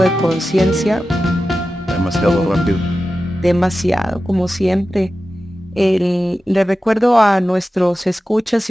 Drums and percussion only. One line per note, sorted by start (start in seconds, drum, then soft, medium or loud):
0.05 hi-hat pedal medium
0.19 ride soft
0.31 hi-hat pedal medium
0.31 ride medium
0.46 ride soft
0.58 snare medium
0.58 hi-hat pedal medium
0.72 ride soft
1.10 kick medium
1.10 snare medium
1.24 kick medium
1.24 snare medium
1.50 kick medium
1.50 snare medium
1.88 kick medium
1.88 snare medium
2.15 kick medium
2.15 snare medium
2.29 kick medium
2.29 snare medium
2.55 kick medium
2.55 snare medium
2.67 kick medium
2.67 crash medium